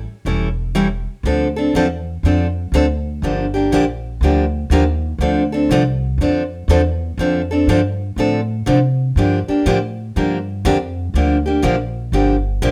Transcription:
0.25 1.04 E1 medium
0.25 0.47 E3 medium
0.25 0.47 G3 medium
0.25 0.47 C#4 medium
0.25 0.48 E4 medium
0.25 0.48 A4 medium
0.75 0.86 E3 medium
0.75 0.87 G3 medium
0.75 0.87 C#4 medium
0.75 0.87 E4 medium
0.75 0.87 A4 medium
1.23 1.72 D2 medium
1.23 1.47 D3 medium
1.23 1.46 F3 medium
1.23 1.47 C4 medium
1.23 1.47 D4 medium
1.23 1.47 A4 medium
1.56 1.75 C4 soft
1.56 1.74 D4 soft
1.56 1.74 A4 medium
1.74 2.22 E2 medium
1.74 1.86 D3 medium
1.74 1.86 F3 medium
1.74 1.87 C4 medium
1.74 1.86 D4 medium
1.74 1.87 A4 medium
2.23 2.71 F2 medium
2.23 2.46 D3 medium
2.23 2.46 F3 medium
2.23 2.46 C4 medium
2.23 2.46 D4 medium
2.23 2.47 A4 medium
2.72 3.20 D2 medium
2.72 2.85 D3 medium
2.72 2.85 F3 medium
2.72 2.85 C4 medium
2.72 2.85 D4 medium
2.72 2.85 A4 medium
3.22 3.70 G1 medium
3.22 3.44 D3 medium
3.22 3.45 F3 medium
3.22 3.45 A#3 medium
3.22 3.45 D4 medium
3.22 3.45 G4 medium
3.54 3.71 A#3 soft
3.54 3.72 D4 soft
3.54 3.71 G4 medium
3.71 4.20 A#1 medium
3.71 3.83 D3 medium
3.71 3.84 F3 medium
3.71 3.84 A#3 medium
3.71 3.84 D4 medium
3.71 3.84 G4 loud
4.21 4.69 D2 medium
4.21 4.44 D3 medium
4.21 4.44 F3 medium
4.21 4.44 A#3 medium
4.21 4.44 D4 medium
4.21 4.44 G4 medium
4.70 5.18 D#2 medium
4.70 4.82 D3 medium
4.70 4.83 F3 medium
4.70 4.83 A#3 loud
4.70 4.83 D4 medium
4.70 4.83 G4 medium
5.18 5.67 D2 medium
5.18 5.42 D3 medium
5.18 5.42 F3 medium
5.18 5.42 C4 medium
5.18 5.43 D4 medium
5.18 5.43 A4 medium
5.52 5.70 C4 soft
5.52 5.70 D4 medium
5.52 5.69 A4 medium
5.69 6.17 C2 medium
5.69 5.82 D3 loud
5.69 5.82 F3 medium
5.69 5.82 C4 medium
5.69 5.82 D4 loud
5.69 5.82 A4 loud
6.18 6.67 F2 medium
6.18 6.42 D3 medium
6.18 6.42 F3 medium
6.18 6.42 D4 medium
6.22 6.42 C4 medium
6.22 6.42 A4 medium
6.68 7.16 E2 medium
6.68 6.80 D3 medium
6.68 6.81 F3 medium
6.68 6.81 C4 medium
6.68 6.81 D4 medium
6.68 6.81 A4 medium
7.18 7.66 F2 medium
7.18 7.40 D3 medium
7.18 7.40 F3 medium
7.18 7.41 C4 medium
7.18 7.41 D4 medium
7.18 7.41 A4 medium
7.51 7.68 C4 soft
7.51 7.68 D4 medium
7.51 7.68 A4 medium
7.67 8.15 G2 medium
7.67 7.80 D3 medium
7.67 7.80 F3 medium
7.67 7.80 C4 medium
7.67 7.80 D4 loud
7.67 7.80 A4 medium
8.16 8.65 A2 medium
8.16 8.39 D3 medium
8.16 8.39 F3 medium
8.16 8.39 C4 medium
8.16 8.40 D4 medium
8.16 8.40 A4 medium
8.66 9.15 C3 medium
8.66 8.78 D3 medium
8.66 8.78 F3 medium
8.66 8.78 C4 medium
8.66 8.78 D4 medium
8.66 8.78 A4 medium
9.16 9.45 G2 medium
9.16 9.38 D3 medium
9.16 9.38 F3 medium
9.16 9.38 A#3 medium
9.16 9.39 D4 medium
9.16 9.39 G4 medium
9.48 9.65 A#3 soft
9.48 9.66 D4 soft
9.48 9.65 G4 medium
9.48 muted upright bass stroke soft
9.66 10.14 A2 medium
9.66 9.77 D3 medium
9.66 9.77 F3 medium
9.66 9.77 A#3 medium
9.66 9.78 D4 medium
9.66 9.78 G4 medium
10.16 10.64 G2 medium
10.16 10.37 D3 medium
10.16 10.37 F3 medium
10.16 10.37 A#3 medium
10.16 10.37 D4 medium
10.16 10.38 G4 medium
10.65 11.13 F2 medium
10.65 10.76 D3 loud
10.65 10.77 F3 medium
10.65 10.76 A#3 loud
10.65 10.77 D4 loud
10.65 10.77 G4 loud
11.14 11.62 D2 medium
11.14 11.36 D3 medium
11.14 11.36 F3 medium
11.14 11.37 A#3 medium
11.14 11.36 D4 medium
11.14 11.37 G4 medium
11.46 11.62 A#3 soft
11.46 11.63 D4 soft
11.46 11.63 G4 medium
11.63 12.11 A#1 medium
11.63 11.74 D3 medium
11.63 11.75 F3 medium
11.63 11.75 A#3 medium
11.63 11.75 D4 medium
11.63 11.75 G4 loud
12.12 12.61 G1 medium
12.12 12.35 D3 medium
12.12 12.35 F3 medium
12.12 12.35 A#3 medium
12.12 12.35 D4 medium
12.12 12.35 G4 medium
12.62 12.72 A#1 medium
12.62 12.72 D3 medium
12.62 12.72 F3 medium
12.62 12.72 A#3 medium
12.62 12.72 D4 loud
12.62 12.72 G4 loud

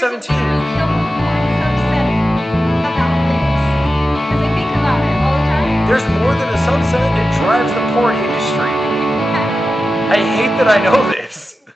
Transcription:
0.29 0.57 D2 medium
0.29 1.78 D3 medium
0.59 2.36 A3 medium
0.75 1.01 A1 medium
0.89 1.48 F#4 medium
1.19 1.59 A1 medium
1.19 1.76 D4 medium
1.49 2.08 F#4 medium
1.64 2.08 B1 medium
1.77 2.08 D4 medium
2.06 2.34 A1 medium
2.06 3.55 A2 medium
2.36 4.15 A3 medium
2.53 2.79 E2 medium
2.67 3.24 E4 medium
2.95 3.37 E2 medium
2.95 3.54 C#4 medium
3.26 3.85 E4 medium
3.42 3.86 C#2 medium
3.55 3.85 C#4 medium
3.85 4.12 D2 medium
3.85 5.34 D3 medium
4.15 5.93 A3 medium
4.31 4.57 A1 medium
4.44 5.02 F#4 medium
4.74 5.14 A1 medium
4.74 5.32 D4 medium
5.03 5.63 F#4 medium
5.20 5.64 D2 medium
5.33 5.63 D4 medium
5.64 5.90 A1 medium
5.64 7.12 A2 medium
5.94 7.40 A3 medium
6.08 6.35 E2 medium
6.23 6.80 E4 medium
6.53 6.93 E2 medium
6.53 7.11 C#4 medium
6.82 7.41 E4 medium
6.99 7.37 A1 medium
7.12 7.42 C#4 medium
7.41 7.69 D3 medium
7.41 7.71 A3 medium
7.41 7.70 D4 medium
7.41 7.71 F#4 medium
7.70 8.28 D3 medium
7.70 8.30 A3 medium
7.70 8.29 D4 medium
7.70 8.29 F#4 medium
8.29 8.58 D3 medium
8.29 8.59 A3 medium
8.29 8.59 D4 medium
8.29 8.59 F#4 medium
8.59 8.88 D3 medium
8.59 8.89 A3 medium
8.59 8.90 D4 medium
8.59 8.90 F#4 medium
8.89 9.18 D3 medium
8.89 9.18 A3 medium
8.89 9.18 D4 medium
8.89 9.18 F#4 medium
9.18 9.47 A2 medium
9.18 9.47 E3 medium
9.18 9.48 A3 medium
9.18 9.48 C#4 medium
9.18 9.49 E4 medium
9.48 10.08 A2 medium
9.48 10.08 E3 medium
9.48 10.10 A3 medium
9.48 10.09 C#4 medium
9.48 10.09 E4 medium
10.09 10.35 A2 medium
10.09 10.36 E3 medium
10.09 10.36 A3 loud
10.09 10.36 C#4 medium
10.09 10.37 E4 loud
10.36 10.66 A2 medium
10.36 10.66 E3 medium
10.36 10.67 A3 medium
10.36 10.68 C#4 medium
10.36 10.67 E4 medium
10.67 10.96 A2 medium
10.67 10.96 E3 medium
10.67 10.96 A3 medium
10.67 10.97 C#4 medium
10.67 10.96 E4 medium
10.96 11.12 D3 medium
10.96 11.12 A3 medium
10.96 11.12 D4 medium
10.96 11.12 F#4 medium

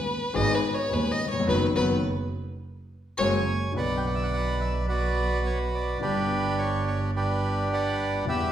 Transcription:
0.00 0.37 B4 medium
0.34 0.58 G#1 medium
0.34 0.59 G#1 medium
0.34 0.58 G#2 medium
0.34 0.58 D#3 medium
0.34 0.58 G#3 medium
0.34 0.58 B3 medium
0.34 0.58 G#4 medium
0.34 0.56 D#5 loud
0.55 0.76 B4 medium
0.75 0.95 C#5 medium
0.90 1.15 D#1 medium
0.90 1.15 D#2 medium
0.90 1.14 D#3 soft
0.90 1.15 G#3 soft
0.90 1.15 B3 soft
0.90 1.15 G#4 medium
0.90 1.13 B4 medium
1.12 1.30 D#5 medium
1.26 1.33 D#2 soft
1.31 1.41 E2 medium
1.31 1.48 C#5 medium
1.40 1.47 F2 medium
1.47 1.69 F#1 medium
1.47 1.66 D#3 loud
1.47 1.66 F#3 loud
1.47 1.66 B3 loud
1.47 1.66 B4 medium
1.76 1.98 F#1 medium
1.76 1.94 D#3 medium
1.76 1.94 F#3 medium
1.76 1.94 B3 loud
1.76 1.94 B4 medium
3.18 3.40 F#1 medium
3.18 3.37 F#3 medium
3.18 3.37 G#3 medium
3.18 3.37 A#3 medium
3.18 3.36 C#5 medium
3.18 3.73 C#5 medium
3.18 3.73 G#5 medium
3.72 5.90 B1 medium
3.72 5.91 B2 medium
3.72 5.89 D3 medium
3.72 5.90 F#3 soft
3.72 5.91 B3 soft
3.76 5.91 B1 medium
3.76 5.91 F#4 medium
3.76 4.86 B4 medium
3.76 4.86 D5 medium
3.76 3.98 F#5 medium
3.97 4.06 G5 medium
4.06 4.15 F#5 medium
4.15 4.24 E5 medium
4.23 4.32 F#5 medium
4.33 4.59 F#5 medium
4.61 4.74 E5 medium
4.88 5.98 F#4 medium
4.88 5.98 B4 medium
4.88 5.42 D5 medium
5.46 5.58 C#5 medium
5.75 6.01 D5 medium
6.00 8.16 G1 medium
6.00 8.17 G1 medium
6.00 8.16 G2 medium
6.00 8.15 D3 medium
6.00 8.16 G3 soft
6.00 8.17 B3 soft
6.00 7.11 D4 medium
6.00 7.11 G4 medium
6.00 6.60 B4 medium
6.04 8.18 G4 medium
6.58 6.85 C#5 medium
6.87 7.00 C#5 medium
7.16 8.24 D4 medium
7.16 8.25 G4 medium
7.16 7.68 B4 medium
7.73 8.25 B4 medium
7.73 8.25 D5 medium
7.73 8.25 F#5 medium
8.25 8.51 E2 medium
8.25 8.26 E3 medium
8.25 8.51 E3 medium
8.25 8.51 G3 soft
8.25 8.51 B3 soft
8.25 8.51 G4 medium
8.25 8.51 B4 medium
8.29 8.51 E5 medium
8.29 8.51 F#5 medium

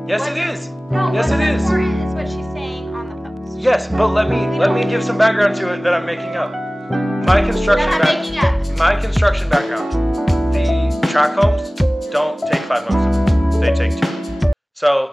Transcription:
0.00 0.90 C3 medium
0.00 0.92 G3 medium
0.00 0.93 B3 medium
0.00 0.95 D4 medium
0.00 1.30 E4 medium
0.00 1.30 A4 medium
0.90 1.22 C3 medium
0.90 1.22 G3 medium
0.90 1.23 B3 medium
0.95 1.24 D4 medium
0.95 1.24 F#4 medium
1.26 1.58 D2 medium
1.26 1.59 F#3 medium
1.26 1.60 A3 medium
1.26 1.60 C#4 medium
1.31 1.61 E4 medium
1.66 2.82 D2 medium
1.66 2.82 F#3 medium
1.66 2.83 A3 medium
1.70 2.84 C#4 medium
1.70 2.85 F#4 medium
3.90 4.21 D2 medium
3.90 4.22 F#3 medium
3.90 4.22 A3 medium
3.90 4.23 C#4 medium
3.95 4.24 F#4 medium
4.28 4.59 C3 medium
4.28 4.60 G3 medium
4.28 4.60 B3 medium
4.28 4.61 D4 medium
4.32 4.61 E4 medium
4.65 5.81 C3 medium
4.65 5.82 G3 medium
4.65 5.83 B3 medium
4.65 5.83 D4 medium
4.70 5.84 F#4 medium
6.17 6.51 E5 medium
6.54 6.88 F#5 medium
6.90 7.21 C3 medium
6.90 7.22 G3 medium
6.90 7.23 B3 medium
6.90 7.23 D4 medium
6.90 7.26 G5 medium
6.95 7.24 G4 medium
7.28 7.91 D1 loud
7.28 8.44 F#3 medium
7.28 8.45 A3 medium
7.28 kick medium
7.28 closed hi-hat medium
7.28 shaker medium
7.32 8.46 C#4 medium
7.32 8.47 E4 medium
7.52 7.67 A4 medium
7.52 shaker soft
7.64 8.00 B4 medium
7.64 shaker soft
7.91 shaker medium
8.03 finger snap medium
8.03 snare loud
8.03 closed hi-hat medium
8.03 shaker medium
8.24 shaker soft
8.28 8.33 F#1 medium
8.40 9.50 F#1 medium
8.40 8.63 C#5 medium
8.40 kick medium
8.40 shaker soft
8.64 shaker medium
8.76 closed hi-hat medium
8.76 shaker medium
9.02 shaker soft
9.14 kick medium
9.14 shaker soft
9.38 shaker medium
9.52 9.77 E4 medium
9.52 9.77 A4 medium
9.52 finger snap medium
9.52 snare loud
9.52 closed hi-hat medium
9.52 shaker medium
9.77 9.92 C#4 medium
9.77 9.91 F#4 medium
9.77 shaker soft
9.91 10.11 A1 loud
9.91 10.15 B3 medium
9.91 10.15 E4 medium
9.91 shaker soft
10.14 10.29 D4 medium
10.14 shaker soft
10.18 10.52 A3 medium
10.27 10.91 C2 loud
10.27 11.44 G3 medium
10.27 11.45 B3 medium
10.27 11.45 D4 medium
10.27 kick medium
10.27 closed hi-hat medium
10.27 shaker medium
10.32 11.46 E4 medium
10.53 10.66 D5 medium
10.53 shaker soft
10.65 11.01 E5 medium
10.65 shaker soft
10.91 shaker soft
11.03 finger snap medium
11.03 snare loud
11.03 closed hi-hat medium
11.03 shaker medium
11.24 shaker soft
11.41 11.63 D5 medium
11.41 kick medium
11.41 shaker soft
11.65 shaker medium
11.77 kick medium
11.77 closed hi-hat medium
11.77 shaker medium
11.81 12.37 C5 medium
12.02 shaker medium
12.15 shaker soft
12.39 12.53 E5 medium
12.39 shaker soft
12.53 finger snap medium
12.53 snare loud
12.53 closed hi-hat medium
12.53 shaker medium
12.76 shaker soft
12.89 13.22 C2 medium
12.89 13.21 G3 medium
12.89 13.22 B3 medium
12.89 13.23 D4 medium
12.89 shaker soft
12.94 13.23 E4 medium
13.13 shaker soft
13.26 13.91 D2 loud
13.26 14.43 F#3 medium
13.26 14.44 A3 medium
13.26 14.45 C#4 medium
13.26 kick loud
13.26 closed hi-hat medium
13.26 shaker medium
13.32 14.46 E4 medium
13.52 13.65 A4 medium
13.52 shaker soft
13.64 14.00 C#5 medium
13.64 shaker soft
13.91 shaker medium
14.02 finger snap medium
14.02 snare loud
14.02 closed hi-hat medium
14.02 shaker medium
14.24 14.33 A1 soft
14.24 shaker soft
14.40 14.53 A1 medium
14.40 14.53 D5 medium
14.40 kick medium
14.40 shaker soft

